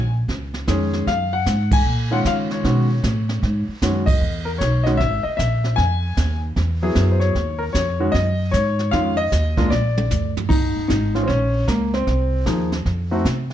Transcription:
Already playing: upright bass A#1, grand piano G#5
0.28 upright bass C#2, brush sweep, kick, snare
0.54 snare
0.68 upright bass F2, grand piano D#3 G#3 C#4 G#4, kick, snare, hi-hat pedal
0.93 snare
1.07 upright bass F#2, grand piano F5, brush sweep, kick, snare
1.33 grand piano F#5
1.46 upright bass G#2, kick, snare, hi-hat pedal
1.71 grand piano G#5, kick, ride
1.85 upright bass A#2, brush sweep
2.11 grand piano D#3 G#3 C#4 F4 F#5
2.25 upright bass C#3, grand piano F5, kick, snare, hi-hat pedal
2.51 grand piano C#5, snare
2.64 upright bass B2, grand piano D#3 G#3 C#4 F#4, brush sweep, kick, snare
3.03 upright bass A2, kick, snare, hi-hat pedal
3.29 snare
3.43 upright bass G#2, brush sweep, kick, snare
3.68 muted upright bass stroke
3.82 upright bass F#2, grand piano D#3 G#3 C#4 F#4, kick, snare, hi-hat pedal
4.06 grand piano D#5, kick, ride
4.21 upright bass E2, brush sweep
4.45 grand piano A#4
4.58 upright bass B1, grand piano C#5, kick, snare, hi-hat pedal
4.84 grand piano D#3 G#3 C#4 F#4 D#5, snare
4.97 upright bass G#1, grand piano E5, brush sweep, kick, snare
5.23 grand piano D#5, muted upright bass stroke
5.37 upright bass A#1, grand piano E5, kick, snare, hi-hat pedal
5.64 snare
5.76 upright bass F2, grand piano G#5, brush sweep, kick, snare
6.17 upright bass D#2, kick, snare, hi-hat pedal
6.56 upright bass E2, brush sweep, kick, snare
6.82 grand piano F#3 B3 E4 G#4
6.95 upright bass F#2, kick, snare, hi-hat pedal
7.11 grand piano C5
7.20 grand piano C#5, snare
7.35 upright bass D#2, brush sweep, kick, snare
7.59 grand piano A#4
7.73 upright bass F2, grand piano C#5, kick, snare, hi-hat pedal
8.00 grand piano D#3 G#3 C#4 F#4
8.12 upright bass F#2, grand piano D#5, brush sweep, kick, snare
8.51 upright bass G#2, grand piano C#5, kick, snare, hi-hat pedal
8.79 snare
8.91 upright bass F2, grand piano D#3 G#3 C#4 F4 F5, brush sweep, kick, snare
9.17 grand piano D#5
9.32 upright bass D#2, kick, snare, hi-hat pedal
9.57 grand piano G#3 A#3 D4 F4, kick, snare
9.70 upright bass A#1, grand piano D5, snare
9.97 high tom
10.11 upright bass D2, floor tom, hi-hat pedal
10.37 floor tom
10.49 upright bass D#2, grand piano D#4, brush sweep, kick, snare, crash
10.75 muted upright bass stroke
10.88 upright bass G#1, grand piano D#4, kick, snare, hi-hat pedal
11.15 grand piano D#3 G#3 C#4 F4, snare
11.23 grand piano C4
11.28 upright bass A#1, grand piano C#4, brush sweep, kick, snare
11.68 upright bass C#2, grand piano A#3, kick, snare, hi-hat pedal
11.93 grand piano C4, snare
12.07 upright bass C2, brush sweep, kick, snare
12.46 upright bass D#2, grand piano F3 A#3 D#4 G#4, kick, snare, hi-hat pedal
12.72 snare
12.86 upright bass F2, brush sweep, kick, snare
13.11 grand piano A3 C4 D#4 F#4
13.25 upright bass C3, kick, snare, hi-hat pedal
13.50 snare

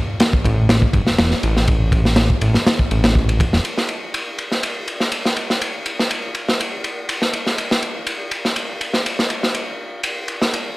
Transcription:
0.20 snare, ride
0.33 kick
0.44 analog synth bass A1, kick, ride
0.69 snare, ride
0.82 kick
0.93 analog synth bass G1, kick, ride
1.07 analog synth bass E1, snare
1.18 analog synth bass E1, snare, ride
1.31 snare
1.43 analog synth bass A1, ride
1.57 snare
1.67 kick, ride
1.92 kick, ride
2.05 snare
2.16 snare, ride
2.30 kick
2.41 analog synth bass A1, ride
2.54 snare
2.67 snare, ride
2.79 kick
2.91 analog synth bass A1, ride
3.04 snare, ride
3.15 kick
3.29 ride
3.40 kick, ride
3.53 analog synth bass E1, snare
3.65 ride
3.77 snare
3.89 ride
4.14 ride
4.38 ride
4.52 snare
4.63 ride
4.88 ride
5.00 snare
5.12 ride
5.25 snare
5.36 ride
5.50 snare
5.61 ride
5.86 ride
5.99 snare
6.11 ride
6.35 ride
6.49 snare
6.60 ride
6.84 ride
7.09 ride
7.22 snare
7.33 ride
7.46 snare
7.58 ride
7.71 snare
7.82 ride
8.07 ride
8.31 ride
8.45 snare
8.56 ride
8.81 ride
8.94 snare
9.06 ride
9.19 snare
9.30 ride
9.43 snare
9.54 ride
10.03 ride
10.28 ride
10.42 snare
10.54 ride

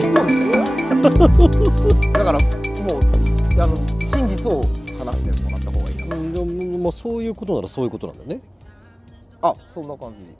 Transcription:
Already playing: analog synth pad E3 A3 D4 G4 B4
0.01 synth arpeggio sound E4, closed hi-hat
0.16 snare, closed hi-hat
0.28 synth arpeggio sound C4, closed hi-hat, claves
0.31 closed hi-hat, claves
0.34 closed hi-hat
0.36 closed hi-hat, claves
0.41 synth arpeggio sound C4, claves
0.45 claves
0.49 synth arpeggio sound A3, claves
0.53 closed hi-hat, high tom, claves
0.66 closed hi-hat
0.78 synth arpeggio sound E4, closed hi-hat, claves
0.91 synth arpeggio sound C4
1.03 synth arpeggio sound E3, closed hi-hat
1.07 closed hi-hat
1.11 acid bass A1, closed hi-hat
1.16 closed hi-hat
1.20 closed hi-hat
1.24 closed hi-hat
1.28 kick
1.36 kick
1.40 closed hi-hat
1.44 kick
1.53 closed hi-hat
1.65 closed hi-hat
1.77 closed hi-hat
1.90 kick, closed hi-hat
2.02 closed hi-hat, claves
2.15 snare, closed hi-hat
2.27 closed hi-hat
2.39 kick, closed hi-hat, claves
2.52 closed hi-hat
2.64 closed hi-hat, claves
2.77 closed hi-hat
2.89 closed hi-hat
3.01 kick, closed hi-hat
3.14 acid bass A1, closed hi-hat
3.26 closed hi-hat, claves
3.39 closed hi-hat
3.51 kick, closed hi-hat, claves
3.57 kick
3.63 kick, closed hi-hat
3.70 kick
3.76 closed hi-hat
3.88 closed hi-hat
4.01 closed hi-hat, claves
4.13 kick, snare, closed hi-hat
4.25 closed hi-hat
4.38 closed hi-hat
4.50 closed hi-hat
4.63 kick, closed hi-hat
4.75 closed hi-hat
4.87 closed hi-hat, claves
5.00 closed hi-hat
5.12 acid bass C2, closed hi-hat
5.25 kick, closed hi-hat
5.37 closed hi-hat
5.49 claves
5.62 closed hi-hat
5.74 kick, closed hi-hat
5.86 closed hi-hat
5.99 claves
6.11 snare, closed hi-hat
6.24 closed hi-hat
6.36 kick, closed hi-hat
6.49 closed hi-hat
6.61 closed hi-hat, claves
6.73 closed hi-hat
6.82 closed hi-hat
6.86 kick, closed hi-hat
6.90 closed hi-hat
6.98 closed hi-hat
7.10 acid bass C2, closed hi-hat
7.23 closed hi-hat, claves
7.35 closed hi-hat
7.48 kick, claves
7.72 closed hi-hat
7.85 closed hi-hat
7.97 kick, closed hi-hat, claves
8.05 claves
8.10 snare, closed hi-hat
8.14 claves
8.22 closed hi-hat
8.34 closed hi-hat
8.38 closed hi-hat
8.41 closed hi-hat
8.44 closed hi-hat
8.47 closed hi-hat
8.50 closed hi-hat
8.53 closed hi-hat
8.56 kick, closed hi-hat
8.59 closed hi-hat
8.72 closed hi-hat
8.75 closed hi-hat
8.78 closed hi-hat
8.81 closed hi-hat
8.84 closed hi-hat, claves
8.90 closed hi-hat
8.94 closed hi-hat
8.97 closed hi-hat

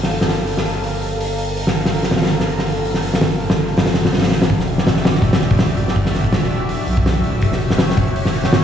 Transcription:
Already playing: sub bass G1, analog synth pad G4 A4 A#4 F5
0.03 snare
0.10 open hi-hat
0.21 snare
0.29 snare, open hi-hat
0.47 open hi-hat
0.57 snare
0.65 open hi-hat
0.84 open hi-hat
1.01 open hi-hat
1.20 open hi-hat
1.38 open hi-hat
1.57 open hi-hat
1.67 snare
1.75 open hi-hat
1.85 snare
1.93 open hi-hat
2.03 snare
2.11 snare, open hi-hat
2.16 snare, open hi-hat
2.21 snare, open hi-hat
2.26 snare, open hi-hat
2.30 open hi-hat
2.40 snare
2.49 open hi-hat
2.58 snare
2.67 open hi-hat
2.85 open hi-hat
2.94 snare
3.02 open hi-hat
3.14 snare
3.21 snare, open hi-hat
3.40 open hi-hat
3.49 snare, open hi-hat
3.68 open hi-hat
3.77 snare, open hi-hat
3.86 snare, open hi-hat
3.94 snare, open hi-hat
4.04 snare, open hi-hat
4.13 snare, open hi-hat
4.18 snare, open hi-hat
4.23 snare, open hi-hat
4.27 snare, open hi-hat
4.31 snare, open hi-hat
4.41 snare, open hi-hat
4.50 sub bass E1, analog synth pad F#4 G4 D5 E5, kick, open hi-hat
4.60 snare
4.67 open hi-hat
4.78 snare
4.87 snare, open hi-hat
4.96 snare
5.04 snare, open hi-hat
5.14 snare
5.22 kick, open hi-hat
5.33 snare, open hi-hat
5.41 snare
5.50 kick, open hi-hat
5.59 snare, open hi-hat
5.77 sub bass G1, open hi-hat
5.88 snare
5.96 kick, open hi-hat
6.06 snare
6.14 snare, open hi-hat
6.24 kick
6.32 sub bass E1, snare, open hi-hat
6.43 snare
6.51 open hi-hat
6.69 open hi-hat
6.87 sub bass B1, open hi-hat
6.97 kick
7.06 snare, open hi-hat
7.24 sub bass D1, open hi-hat
7.41 sub bass E1, analog synth pad C#5, kick, open hi-hat
7.52 snare
7.60 open hi-hat
7.70 snare
7.78 snare, open hi-hat
7.90 snare
7.97 kick, open hi-hat
8.08 closed hi-hat
8.16 open hi-hat
8.25 snare
8.33 open hi-hat
8.44 snare
8.52 snare, open hi-hat

